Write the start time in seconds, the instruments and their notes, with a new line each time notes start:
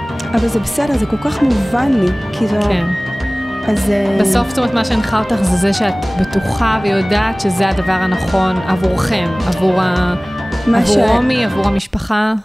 Already playing: overdriven electric guitar G3 A#3, lead electric guitar A#4
0.09 picked electric bass D#2, overdriven electric guitar D#4, floor tom, mid tom
0.23 floor tom
0.37 picked electric bass C2, overdriven electric guitar G4, kick, snare, mid tom
0.51 mid tom
0.67 overdriven electric guitar D#4
0.80 mid tom
0.94 picked electric bass D2, overdriven electric guitar D3, lead electric guitar A4, kick, floor tom
1.23 picked electric bass D2, overdriven electric guitar G3
1.36 lead electric guitar C5, floor tom
1.50 picked electric bass D2, overdriven electric guitar G3, kick, snare
1.79 picked electric bass D2, overdriven electric guitar D3, lead electric guitar D5, floor tom
1.93 floor tom
2.07 picked electric bass A2, overdriven electric guitar G3, kick, floor tom
2.21 floor tom
2.35 picked electric bass G2, overdriven electric guitar D4, mid tom
2.50 floor tom
2.64 picked electric bass D2, overdriven electric guitar A4, lead electric guitar D#5, kick, mid tom
2.92 picked electric bass C2, overdriven electric guitar C3
3.06 mid tom
3.20 picked electric bass C2, overdriven electric guitar C3, lead electric guitar D#5, kick, floor tom
3.48 picked electric bass C2, overdriven electric guitar G3
3.63 floor tom
3.76 picked electric bass C2, overdriven electric guitar C4, kick, snare, floor tom
4.05 picked electric bass C2, overdriven electric guitar G3, floor tom
4.19 floor tom
4.33 picked electric bass C2, overdriven electric guitar C4, lead electric guitar D5, kick, floor tom
4.48 floor tom
4.61 picked electric bass C2, overdriven electric guitar D#4, lead electric guitar C5, floor tom, mid tom
4.77 floor tom
4.90 picked electric bass F#1, overdriven electric guitar G4, lead electric guitar A#4, kick, snare, mid tom
5.05 mid tom
5.18 overdriven electric guitar D#4, lead electric guitar C5
5.33 mid tom
5.46 picked electric bass G1, overdriven electric guitar G2, lead electric guitar G5, kick, floor tom
5.74 picked electric bass G1, overdriven electric guitar D3, lead electric guitar F#5
5.89 floor tom
6.03 picked electric bass G1, overdriven electric guitar A#3, lead electric guitar G5, kick, snare
6.30 picked electric bass G1, overdriven electric guitar G3, floor tom
6.46 floor tom
6.59 picked electric bass D2, overdriven electric guitar A#3, lead electric guitar G5, kick, floor tom
6.73 floor tom
6.87 picked electric bass A#1, overdriven electric guitar D4, lead electric guitar F#5, mid tom
7.01 floor tom
7.14 picked electric bass G1, overdriven electric guitar G4, lead electric guitar G5, kick, mid tom
7.42 picked electric bass G1, overdriven electric guitar D4
7.57 mid tom
7.71 picked electric bass D#2, overdriven electric guitar D#3, lead electric guitar D#5, kick, floor tom
7.99 picked electric bass D#2, overdriven electric guitar A#3
8.14 floor tom
8.28 picked electric bass D#2, overdriven electric guitar A#3, lead electric guitar A#4, kick, snare, floor tom
8.55 picked electric bass D#2, overdriven electric guitar D#3, floor tom
8.70 floor tom
8.84 picked electric bass D#2, overdriven electric guitar A#3, kick, floor tom
8.98 floor tom
9.12 picked electric bass D#2, overdriven electric guitar D#4, lead electric guitar C5, floor tom, mid tom
9.26 floor tom
9.40 picked electric bass D#2, overdriven electric guitar G4, lead electric guitar D5, kick, snare, mid tom
9.54 mid tom
9.68 overdriven electric guitar D#4, lead electric guitar C5
9.82 mid tom
9.96 picked electric bass D2, overdriven electric guitar D3, lead electric guitar D5, kick, floor tom
10.24 picked electric bass D2, overdriven electric guitar A3, lead electric guitar D5
10.38 floor tom
10.52 picked electric bass D2, overdriven electric guitar A3, kick, snare
10.80 picked electric bass D2, overdriven electric guitar D3, lead electric guitar C5, floor tom
10.94 floor tom
11.08 picked electric bass A2, overdriven electric guitar A3, lead electric guitar D5, kick, floor tom
11.22 floor tom
11.35 picked electric bass G2, overdriven electric guitar D4, lead electric guitar C5, mid tom
11.50 floor tom
11.64 picked electric bass B1, overdriven electric guitar G4, kick, mid tom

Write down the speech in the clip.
אבל זה בסדר, זה כל כך מובן לי, כי זו... כן. אז... אה, בסוף, זאת אומרת, מה שהנחה אותך זה זה שאת בטוחה ויודעת שזה הדבר הנכון עבורכם, עבור, ה... עבור ש- רומי, עבור המשפחה.